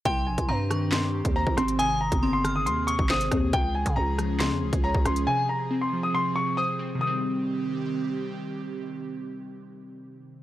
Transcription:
<<
  \new Staff \with { instrumentName = "Synth bell" } { \time 4/4 \key c \phrygian \tempo 4 = 138 c'''4 bes''8 des'''8 r2 | ees'''4 c'''8 f'''4 ees'''8 r4 | r1 | r1 |
r1 | r1 | }
  \new Staff \with { instrumentName = "Grand piano" } { \time 4/4 \key c \phrygian g''8 aes''8 bes''4 c'''4 bes''8 c'''8 | aes''8 bes''8. c'''8 ees'''16 c'''8 des'''8 ees'''4 | g''8 aes''8 bes''4 c'''4 bes''8 c'''8 | aes''8 bes''8. c'''8 ees'''16 c'''8 des'''8 ees'''4 |
ees'''2. r4 | r1 | }
  \new Staff \with { instrumentName = "Analog synth pad" } { \time 4/4 \key c \phrygian << { g'1 | aes'1~ | aes'1~ | aes'1 |
<ees c' g'>1~ | <ees c' g'>1 | } \\ { <ees c'>1~ | <ees c'>1 | <f des'>1 | <f c'>1 |
r1 | r1 | } >> }
  \new Staff \with { instrumentName = "Synth keys" } { \clef bass \time 4/4 \key c \phrygian c8 c8 c'8 ees8 c8 c8 c''8 c'8 | c8 c8 c'8 ees8 c8 c8 c''8 c'8 | des8 des8 des'8 f8 des8 des8 des''8 des'8 | c8 c8 c'8 f8 c8 c8 c''8 c'8 |
<c ees g c'>1~ | <c ees g c'>1 | }
  \new Staff \with { instrumentName = "808-style bass" } { \clef bass \time 4/4 \key c \phrygian c,8 bes,,16 c,16 g,4.~ g,16 ees,8 c,16 aes,,8~ | aes,,8. g,,4~ g,,16 ees,8. aes,,8. ees,8 | des,8. des16 des,4~ des,16 f,16 des,16 des,8 des,16 des,8 | r1 |
r1 | r1 | }
  \new DrumStaff \with { instrumentName = "Drums" } \drummode { \time 4/4 <hh bd>8. <hh bd>16 r8 <hh ss>8 <hc hh sn>8. <hh bd>16 r16 bd16 <hh ss>16 hh16 | hh8. <hh bd>16 r8 <hh ss>8 hh8 hh16 bd16 <hc sn>16 hh16 <hh bd ss>8 | <hh bd>8. <hh bd>16 r8 <hh ss>8 <hc hh sn>8. <hh bd>16 r16 bd16 <hh ss>16 hh16 | r4 r4 r4 r4 |
r4 r4 r4 r4 | r4 r4 r4 r4 | }
>>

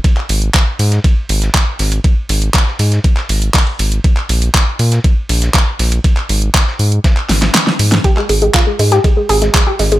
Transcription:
<<
  \new Staff \with { instrumentName = "Synth arpeggio sound" } { \clef bass \time 4/4 \key c \phrygian \tempo 4 = 120 r1 | r1 | r1 | r1 |
g'16 aes16 aes16 aes16 f'16 aes16 aes16 g'16 aes16 aes16 aes'16 aes16 aes16 g'16 aes16 aes16 | }
  \new Staff \with { instrumentName = "Analog synth bass" } { \clef bass \time 4/4 \key c \phrygian r8 aes,,8 r8 aes,8 r8 aes,,8 r8 aes,,8 | r8 aes,,8 r8 aes,8 r8 aes,,8 r8 aes,,8 | r8 bes,,8 r8 bes,8 r8 bes,,8 r8 bes,,8 | r8 aes,,8 r8 aes,8 r8 aes,,8 r8 aes,8 |
r8 aes,,8 r8 aes,8 r8 aes,,8 r8 aes,,8 | }
  \new DrumStaff \with { instrumentName = "Drums" } \drummode { \time 4/4 <hh bd cymr>16 hc16 <hho cymr>16 hh16 <hc hh bd cymr sn>8 <hho cymr>16 <hh sn>16 <hh bd cymr>8 <hho cymr>16 <hh sn>16 <hc hh bd cymr sn>8 <hho cymr sn>16 <hh cymr>16 | <hh bd cymr>8 <hho cymr>16 hh16 <hc hh bd cymr sn>16 sn16 <hho cymr>16 <hh sn>16 <hh bd cymr>16 <hc sn>16 <hho cymr>16 hh16 <hc hh hho bd sn>16 cymr16 <hho cymr>16 hh16 | <hh bd cymr>16 hc16 <hho cymr>16 hh16 <hc hh bd cymr sn>8 <hho cymr>16 <hh sn>16 <hh bd cymr>8 <hho cymr>16 <hh sn>16 <hc hh bd cymr sn>8 <hho cymr sn>16 <hh cymr>16 | <hh bd cymr>16 hc16 <hho cymr>16 hh16 <hc hh bd cymr sn>16 sn16 hho16 hh16 <hh bd cymr sn>16 hc16 <hho cymr sn>16 <hh cymr sn>16 <hc hh cymr sn>16 sn16 <hho cymr>16 <hh sn>16 |
<hh bd cymr>16 <hc ss>16 <hho cymr>16 hh16 <hc hh bd cymr sn>8 <hho cymr>16 <hh sn>16 <hh bd cymr>8 <hho cymr>16 <hh sn>16 <hc hh bd cymr sn>16 ss16 <hho cymr sn>16 <hh cymr>16 | }
>>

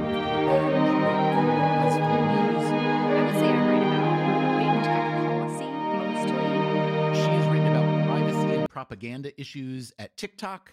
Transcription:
<<
  \new Staff \with { instrumentName = "Violin section" } { \time 6/8 \key ees \major \tempo 4. = 85 g''4 des''8 ees''4 g''8 | aes''2~ aes''8 r8 | aes''4 d''8 ees''4 g''8 | aes''2~ aes''8 r8 |
ees''2.~ | ees''2. | }
  \new Staff \with { instrumentName = "Violin section" } { \time 6/8 \key ees \major << { g'4. bes'4. | ces''4. aes'4.~ | aes'2. | aes'4. bes'4 r8 |
bes'2.~ | bes'2. | } \\ { ees'2. | ees'8 d'8 d'8 ees'4. | ees'4. ees'4. | f'4. f'4 r8 |
ees'2.~ | ees'2. | } >> }
  \new Staff \with { instrumentName = "Viola section" } { \time 6/8 \key ees \major << { bes4. g4. | ces'4. ces'8 aes8 bes8 | ces'4. ces'4. | c'4. bes4 r8 |
bes2.~ | bes2. | } \\ { bes4. c'4. | ces'4. bes4. | aes4. g4. | f8 g8 aes8 bes4 r8 |
g2.~ | g2. | } >> }
  \new Staff \with { instrumentName = "Cello section" } { \clef bass \time 6/8 \key ees \major ees2.~ | ees2. | ees2.~ | ees2~ ees8 r8 |
ees2.~ | ees2. | }
>>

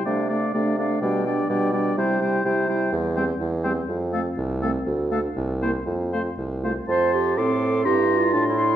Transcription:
<<
  \new Staff \with { instrumentName = "Flute" } { \time 2/4 \key c \major \tempo 4 = 124 f''8 f''8 f''8 f''8 | g''8 g''8 g''8 g''8 | g''8 g''8 g''8 g''8 | \key f \major r8 g''8 r8 g''8 |
r8 f''8 r8 f''8 | r8 f''8 r8 g''8 | r8 f''8 r8 f''8 | c'''4 d'''4 |
c'''4 c'''4 | }
  \new Staff \with { instrumentName = "Oboe" } { \time 2/4 \key c \major d''8 d''8 d''8 d''8 | d''8 d''8 d''8 d''8 | c''8 c''8 c''8 c''8 | \key f \major r8 c''8 r8 c''8 |
r8 a'8 r8 a'8 | r8 a'8 r8 c''8 | r8 c''8 r8 c''8 | a''4 c'''4 |
bes''4 a''8 c'''8 | }
  \new Staff \with { instrumentName = "Clarinet" } { \time 2/4 \key c \major d'8 d'8 d'8 d'8 | d'8 d'8 d'8 d'8 | e'8 e'8 e'8 e'8 | \key f \major r8 c'8 r8 c'8 |
r8 c'8 r8 c'8 | r8 d'8 r8 e'8 | r8 f'8 r8 f'8 | c''8 g'8 a'4 |
\tuplet 3/2 { g'4 f'8~ f'8 e'4 } | }
  \new Staff \with { instrumentName = "French horn" } { \time 2/4 \key c \major a8 a8 a8 a8 | g8 g8 g8 g8 | g8 g8 g8 g8 | \key f \major r8 g8 r8 g8 |
r8 a8 r8 a8 | r8 a8 r8 bes8 | r8 a8 r8 a8 | r4 c'4 |
e'4 d'4 | }
  \new Staff \with { instrumentName = "Bassoon" } { \clef bass \time 2/4 \key c \major c4 c4 | b,4 b,4 | c4 c4 | \key f \major e,4 e,4 |
f,4 c,4 | d,4 c,4 | f,4 c,4 | f,4 a,4 |
g,4 a,4 | }
>>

